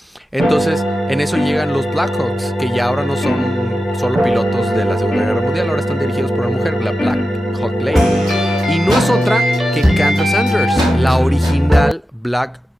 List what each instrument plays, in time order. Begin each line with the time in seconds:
0.40 clean electric guitar G2 F3 B3 D4, tonewheel organ G2 B3 F4 A4, upright piano G3 A4 B4 F5
1.35 clean electric guitar G2 F3 B3 D4
3.23 clean electric guitar G2 F3 B3 D4
4.16 tonewheel organ G2 A3 B3 F4, upright piano G3 A4 B4 F5
5.12 clean electric guitar G2 F3 B3 D4
6.99 clean electric guitar G2 F3 B3 D4
7.93 clean electric guitar G2 F3 B3 D4, fingered electric bass G2, tonewheel organ B3 F4 A4, upright piano A4 B4 F5, kick, crash
8.27 overdriven electric guitar D5, closed hi-hat
8.58 closed hi-hat
8.64 overdriven electric guitar F5
8.89 clean electric guitar G2 F3 B3 D4, fingered electric bass B2, snare, closed hi-hat
8.93 overdriven electric guitar D5
9.21 closed hi-hat
9.28 overdriven electric guitar F5
9.53 closed hi-hat
9.60 overdriven electric guitar D5
9.83 fingered electric bass G2, kick, closed hi-hat
9.90 overdriven electric guitar F5
10.15 closed hi-hat
10.19 overdriven electric guitar G5
10.46 closed hi-hat
10.76 fingered electric bass E2, clean electric guitar G2 F3 B3 D4, snare, closed hi-hat
11.09 closed hi-hat
11.41 snare, closed hi-hat
11.69 fingered electric bass D2, tonewheel organ C4 F#4 B4, upright piano A4 B4, kick, closed hi-hat
11.73 upright piano F5